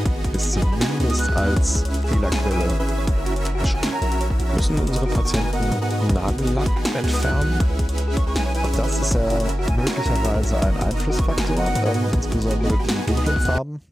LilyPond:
<<
  \new Staff \with { instrumentName = "Flute" } { \time 4/4 \key gis \minor \tempo 4 = 159 r4. b''16 r4 dis'''16 fis'''4 | r4. cis'''16 cis'''16 gis''16 gis''16 gis''16 r4 r16 | r4. gis''16 gis''16 r16 ais''8. r4 | r4. cis'''16 cis'''16 gis''16 gis''16 fis''8. fis''16 fis''16 r16 |
r4. b''16 r4 dis'''16 fis'''4 | r4. cis'''16 cis'''16 gis''16 gis''16 gis''16 r4 r16 | r4. gis''16 gis''16 r16 ais''8. r4 | r4. cis'''16 cis'''16 gis''16 gis''16 fis''8. fis''16 fis''16 r16 |
r4. b''16 r4 dis'''16 fis'''4 | }
  \new Staff \with { instrumentName = "Synth arpeggio sound" } { \time 4/4 \key gis \minor b'16 gis'16 fis'16 b'16 gis'16 fis'16 b'16 gis'16 fis'16 b'16 gis'16 fis'16 b'16 gis'16 fis'16 b'16 | cis''16 b'16 gis'16 cis''16 b'16 gis'16 cis''16 gis'16 gis'16 cis''16 b'16 gis'16 cis''16 b'16 gis'16 cis''16 | cis''16 ais'16 fis'16 cis''16 ais'16 fis'16 cis''16 fis'16 fis'16 cis''16 ais'16 fis'16 cis''16 ais'16 fis'16 cis''16 | b'16 ais'16 fis'16 b'16 ais'16 fis'16 b'16 fis'16 fis'16 b'16 ais'16 fis'16 b'16 ais'16 fis'16 b'16 |
b'16 gis'16 fis'16 b'16 gis'16 fis'16 b'16 fis'16 fis'16 b'16 gis''16 b'16 fis'16 fis'16 fis'16 fis''16 | cis''16 b'16 gis'16 cis''16 b'16 gis'16 cis''16 gis'16 gis'16 cis''16 b'16 gis'16 cis''16 b'16 gis'16 cis''16 | cis''16 ais'16 fis'16 cis''16 ais'16 fis'16 cis''16 fis'16 fis'16 cis''16 ais'16 fis'16 cis''16 ais'16 fis'16 cis''16 | b'16 ais'16 fis'16 b'16 ais'16 fis'16 b'16 fis'16 fis'16 b'16 ais'16 fis'16 b'16 ais'16 fis'16 b'16 |
b'16 gis'16 fis'16 b'16 gis'16 fis'16 b'16 fis'16 fis'16 b'16 gis'16 b'16 b'16 fis'16 fis''16 gis'16 | }
  \new Staff \with { instrumentName = "Supersaw synth" } { \time 4/4 \key gis \minor <b dis' fis' gis' dis''>8. <b dis' fis' gis' dis''>4 <b dis' fis' gis' gis''>8. <b dis' fis' gis' dis''>8. <b dis' fis' gis' dis''>8. | <cis' e' gis' b'>8. <cis' e' gis' b' e''>4 <cis' e' gis' b' gis''>8. <cis' e' gis' b' e''>8. <cis' e' gis' b' e''>8. | <cis' e' fis' ais' e''>8. <cis' e' fis' ais' e''>4 <cis' e' fis' ais' gis''>8. <cis' e' fis' ais' e''>8. <cis' e' fis' ais' e''>8. | <b ais'>8. <b dis' fis' ais' dis''>4 <b dis' fis' ais' gis''>8. <b dis' fis' ais' dis''>8. <b dis' fis' gis' dis''>8. |
<b dis' fis' gis' dis''>8. <b dis' fis' gis' dis''>4 <b dis' fis' gis' gis''>8. <b dis' fis' gis' fis''>8. <b dis' gis'>8. | <e' gis' b' e''>8. <cis' e' gis' b' e''>4 <cis' e' gis' b' gis''>8. <cis' e' gis' b' e''>8. <cis' e' gis' b' e''>8. | <cis' e' fis' ais' e''>8. <cis' e' fis' ais' e''>4 <cis' e' fis' ais' gis''>8. <cis' e' fis' ais' e''>8. <cis' e' fis' ais' e''>8. | <b dis' fis' ais' dis''>8. <b dis' fis' ais' dis''>4 <b dis' fis' ais' gis''>8. <b dis' fis' ais' dis''>8. <b dis' fis' gis' dis''>8. |
<b dis' fis' gis' dis''>8. <b dis' fis' gis' dis''>4 <b dis' fis' gis' gis''>8. <b dis' fis' gis' dis''>8. <b dis' fis' dis''>8. | }
  \new Staff \with { instrumentName = "808-style bass" } { \clef bass \time 4/4 \key gis \minor gis,,2 r8 cis,4 dis,8 | cis,2 b,,4 gis,,4 | fis,,2 r8 ais,,4 ais,,8 | fis,,2 fis,,4 gis,4 |
gis,,2 r8 cis,4 b,,8 | cis,2 b,,4 gis,,4 | r2 r8 ais,,4 ais,,8 | fis,,2 fis,,4 gis,4 |
gis,,2 r8 cis,4 dis,8 | }
  \new DrumStaff \with { instrumentName = "Drums" } \drummode { \time 4/4 <hh bd>8 <hh bd>16 hh16 hh8 <hh bd>8 <hh sn>8 hh16 hh16 hh16 bd16 hh8 | <hh bd>8 <hh bd>16 hh16 hh8 <hh bd>8 <hh sn>8 hh16 hh16 hh8 hh8 | <hh bd>8 hh16 hh16 hh8 <hh bd>8 <hh sn>8 hh16 hh16 hh16 bd16 hh8 | <hh bd>8 <hh bd>16 hh16 hh8 <hh bd>8 <hh sn>8 hh16 hh16 hh8 hh8 |
<hh bd>8 <hh bd>16 hh16 hh8 <hh bd>8 <hh sn>8 hh16 hh16 hh16 bd16 hh8 | <hh bd>8 <hh bd>16 hh16 hh8 <hh bd>8 <hh sn>8 hh16 hh16 hh8 hh8 | <hh bd>8 hh16 hh16 hh8 <hh bd>8 <hh sn>8 hh16 hh16 hh16 bd16 hh8 | <hh bd>8 <hh bd>16 hh16 hh8 <hh bd>8 <hh sn>8 hh16 hh16 hh8 hh8 |
<hh bd>8 <hh bd>16 hh16 hh8 <hh bd>8 <hh sn>8 hh16 hh16 hh16 bd16 hh8 | }
>>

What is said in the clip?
ist zumindest als Fehlerquelle beschrieben. Müssen unsere Patienten Nagellack entfernen? Auch das ist ja möglicherweise ein Einflussfaktor, ähm, insbesondere die dunklen Farben.